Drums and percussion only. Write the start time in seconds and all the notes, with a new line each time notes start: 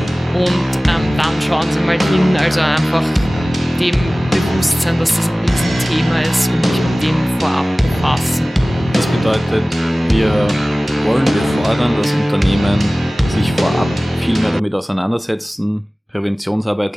0.08 ride
0.46 ride
0.85 kick, ride
1.24 ride
1.62 ride
2.00 snare, ride
2.39 ride
2.77 ride
3.15 kick, ride
3.54 ride
3.93 kick, ride
4.32 snare, ride
4.71 ride
5.09 ride
5.47 kick, crash
5.86 ride
6.25 ride
6.63 snare, ride
7.01 ride
7.40 ride
7.79 kick, ride
8.17 ride
8.56 kick, ride
8.94 snare, ride
9.33 ride
9.72 ride
10.10 kick, ride
10.49 ride
10.88 ride
11.27 snare, ride
11.65 ride
12.03 ride
12.42 kick, ride
12.80 ride
13.19 kick, ride
13.58 snare, ride
13.97 ride
14.35 ride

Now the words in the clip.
und ähm, dann schauen sie mal hin, also einfach dem Bewusstsein, dass das ein Riesenthema ist und mich mit dem vorab befassen. Das bedeutet, wir wollen, wir fordern, dass Unternehmen sich vorab viel mehr damit auseinandersetzen, Präventionsarbeit